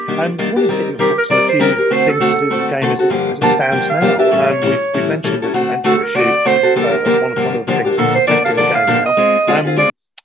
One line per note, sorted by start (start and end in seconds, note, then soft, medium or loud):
0.00 0.27 G4 medium
0.08 0.27 D#3 medium
0.08 0.27 G3 medium
0.08 0.27 A#3 medium
0.08 0.27 D4 medium
0.08 0.27 G4 medium
0.38 0.49 D#3 medium
0.38 0.49 G3 medium
0.38 0.49 A#3 medium
0.38 0.49 D4 medium
0.38 0.49 G4 medium
0.56 0.69 A#3 soft
0.56 0.69 D4 soft
0.56 0.68 G4 medium
0.69 0.88 D#3 medium
0.69 0.88 G3 medium
0.69 0.88 C4 medium
0.69 0.88 G4 medium
0.69 0.88 A#4 medium
0.99 1.09 D#3 medium
0.99 1.09 G3 medium
0.99 1.09 C4 medium
0.99 1.10 G4 medium
0.99 1.16 G4 medium
0.99 1.10 A#4 medium
1.18 1.23 A#4 medium
1.30 1.49 D#3 medium
1.30 1.49 G3 medium
1.30 1.49 C4 medium
1.30 1.49 G4 medium
1.30 1.49 A#4 medium
1.30 1.46 D5 loud
1.49 1.60 C5 medium
1.60 1.70 D#3 medium
1.60 1.70 G3 medium
1.60 1.70 C4 medium
1.60 1.70 G4 medium
1.60 1.70 A#4 medium
1.60 1.94 A#4 medium
1.77 1.89 C4 soft
1.77 1.90 G4 soft
1.77 1.89 A#4 medium
1.91 2.09 D3 medium
1.91 2.09 A3 medium
1.91 2.09 C4 medium
1.91 2.10 F#4 medium
1.91 2.10 A4 medium
1.91 2.11 C5 medium
2.10 2.69 A4 medium
2.20 2.31 D3 medium
2.20 2.31 A3 medium
2.20 2.31 C4 medium
2.20 2.31 F#4 medium
2.20 2.31 A4 medium
2.50 2.69 D3 medium
2.50 2.69 A3 medium
2.50 2.70 C4 medium
2.50 2.70 F#4 medium
2.50 2.70 A4 medium
2.82 2.92 D3 medium
2.82 2.92 A3 medium
2.82 2.92 C4 medium
2.82 2.92 F#4 medium
2.82 2.92 A4 medium
2.99 3.10 C4 soft
2.99 3.11 F#4 soft
2.99 3.11 A4 medium
3.10 3.30 G2 medium
3.10 3.30 D3 medium
3.10 3.30 F3 medium
3.10 3.30 A#3 medium
3.10 3.30 D4 medium
3.10 3.30 G4 medium
3.41 3.52 G2 medium
3.41 3.52 D3 medium
3.41 3.52 F3 medium
3.41 3.52 A#3 medium
3.41 3.52 D4 medium
3.41 3.52 G4 loud
3.41 3.59 A5 loud
3.60 3.88 G5 medium
3.71 3.91 G2 medium
3.71 3.91 D3 medium
3.71 3.91 F3 medium
3.71 3.91 A#3 medium
3.71 3.91 D4 medium
3.71 3.91 G4 medium
3.90 4.18 F5 medium
4.01 4.12 G2 medium
4.01 4.12 D3 medium
4.01 4.12 F3 medium
4.01 4.12 A#3 medium
4.01 4.13 D4 medium
4.01 4.12 G4 medium
4.19 4.31 F3 soft
4.19 4.31 A#3 soft
4.19 4.32 D4 medium
4.19 4.31 G4 medium
4.19 4.51 E5 medium
4.31 4.51 A2 medium
4.31 4.51 E3 medium
4.31 4.51 G3 medium
4.31 4.51 C#4 medium
4.31 4.51 E4 medium
4.31 4.51 A4 medium
4.50 5.10 C#5 medium
4.62 4.72 A2 medium
4.62 4.73 E3 medium
4.62 4.73 G3 medium
4.62 4.73 C#4 medium
4.62 4.73 E4 medium
4.62 4.73 A4 medium
4.93 5.12 A2 medium
4.93 5.13 E3 medium
4.93 5.13 G3 medium
4.93 5.13 C#4 medium
4.93 5.13 E4 medium
4.93 5.13 A4 medium
5.24 5.34 A2 medium
5.24 5.34 E3 medium
5.24 5.34 G3 medium
5.24 5.34 C#4 medium
5.24 5.34 E4 medium
5.24 5.34 A4 medium
5.42 5.54 G3 soft
5.42 5.54 C#4 soft
5.42 5.54 E4 soft
5.42 5.53 A4 medium
5.53 5.72 D3 medium
5.53 5.73 A3 medium
5.53 5.73 C4 medium
5.53 5.73 F#4 medium
5.53 5.73 A4 medium
5.84 5.94 D3 medium
5.84 5.94 A3 medium
5.84 5.95 C4 medium
5.84 5.95 F#4 medium
5.84 6.05 A4 medium
5.84 5.95 A4 medium
6.03 6.17 A#4 medium
6.14 6.33 D3 medium
6.14 6.34 A3 medium
6.14 6.34 C4 medium
6.14 6.34 F#4 medium
6.14 6.34 A4 medium
6.14 6.48 D5 loud
6.45 6.55 D3 medium
6.45 6.55 A3 medium
6.45 6.55 C4 medium
6.45 6.55 F#4 medium
6.45 6.56 A4 medium
6.45 6.76 C5 medium
6.63 6.75 C4 soft
6.63 6.75 F#4 soft
6.63 6.75 A4 medium
6.76 6.94 G2 medium
6.76 6.94 D3 medium
6.76 6.94 F3 medium
6.76 6.95 A#3 medium
6.76 6.95 D4 medium
6.76 6.95 G4 medium
6.76 7.62 A#4 medium
7.05 7.15 G2 medium
7.05 7.16 D3 medium
7.05 7.16 F3 medium
7.05 7.16 A#3 medium
7.05 7.16 D4 medium
7.05 7.16 G4 medium
7.36 7.55 G2 medium
7.36 7.55 D3 medium
7.36 7.55 F3 medium
7.36 7.55 A#3 medium
7.36 7.55 D4 medium
7.36 7.55 G4 medium
7.67 7.77 G2 medium
7.67 7.77 D3 medium
7.67 7.77 F3 medium
7.67 7.77 A#3 medium
7.67 7.77 D4 medium
7.67 7.77 G4 medium
7.85 7.97 F3 soft
7.85 7.97 A#3 soft
7.85 7.97 D4 soft
7.85 7.96 G4 soft
7.97 8.16 A#2 medium
7.97 8.16 D3 medium
7.97 8.16 F3 medium
7.97 8.16 A#3 medium
7.97 8.16 D4 medium
7.97 8.13 A4 medium
7.97 8.17 A4 medium
8.15 8.26 C5 medium
8.27 8.37 A#2 medium
8.27 8.37 D3 medium
8.27 8.37 F3 medium
8.27 8.37 A#3 medium
8.27 8.38 D4 medium
8.27 8.37 A4 loud
8.27 8.43 D5 medium
8.45 8.57 F3 soft
8.45 8.57 A#3 medium
8.45 8.57 D4 soft
8.45 8.57 A4 medium
8.45 8.50 F5 medium
8.57 8.76 A#2 medium
8.57 8.76 D3 medium
8.57 8.76 F3 medium
8.57 8.76 A#3 medium
8.57 8.76 D4 medium
8.57 8.76 A4 medium
8.57 8.73 D5 medium
8.75 9.03 F5 loud
8.87 8.97 A#2 loud
8.87 8.97 D3 medium
8.87 8.97 F3 medium
8.87 8.98 A#3 medium
8.87 8.98 D4 loud
8.87 8.97 A4 loud
9.06 9.61 D#5 medium
9.17 9.36 G#3 medium
9.17 9.36 C4 medium
9.17 9.36 F4 medium
9.17 9.36 G#4 medium
9.47 9.57 G#3 medium
9.47 9.58 C4 loud
9.47 9.58 F4 medium
9.47 9.58 G#4 medium
9.65 9.76 C4 soft
9.65 9.76 F4 medium
9.65 9.77 G#4 medium
9.77 9.90 G#3 medium
9.77 9.90 C4 medium
9.77 9.90 F4 medium
9.77 9.90 G#4 medium
9.77 9.90 D5 loud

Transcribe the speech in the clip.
um, wanted to get your thoughts on a few things to do with the game as it as it stands now. Um, we've we've mentioned the dementia issue uh, as one of one of the things that's affecting the game now. Um,